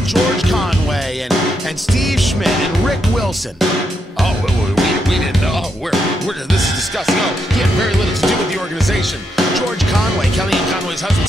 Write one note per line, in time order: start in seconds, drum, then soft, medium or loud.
0.15 snare loud
0.15 closed hi-hat medium
0.44 kick medium
0.44 closed hi-hat medium
0.73 kick loud
0.73 closed hi-hat medium
1.01 closed hi-hat medium
1.30 snare medium
1.30 closed hi-hat medium
1.60 closed hi-hat medium
1.89 kick loud
1.89 closed hi-hat medium
2.17 kick medium
2.17 closed hi-hat medium
2.46 snare loud
2.46 closed hi-hat medium
2.75 kick medium
2.75 closed hi-hat medium
3.04 kick loud
3.04 closed hi-hat medium
3.32 closed hi-hat medium
3.61 snare medium
3.61 closed hi-hat medium
3.90 closed hi-hat medium
4.19 kick loud
4.19 closed hi-hat medium
4.48 kick medium
4.48 closed hi-hat medium
4.77 snare loud
4.77 closed hi-hat medium
5.06 kick medium
5.06 closed hi-hat medium
5.34 kick loud
5.34 closed hi-hat medium
5.64 closed hi-hat medium
5.93 snare loud
5.93 closed hi-hat medium
6.21 closed hi-hat medium
6.50 kick loud
6.50 crash loud
6.79 ride medium
7.08 snare loud
7.08 ride loud
7.37 ride medium
7.51 kick medium
7.65 kick loud
7.65 ride loud
7.94 kick medium
7.94 ride medium
8.23 snare loud
8.23 ride medium
8.38 snare soft
8.52 ride medium
8.81 kick loud
8.81 ride medium
9.09 ride medium
9.38 snare loud
9.38 ride loud
9.67 ride medium
9.81 kick medium
9.95 kick medium
9.95 ride loud
10.24 kick medium
10.24 ride medium
10.52 snare loud
10.52 ride loud
10.81 ride medium
11.10 kick loud
11.10 crash loud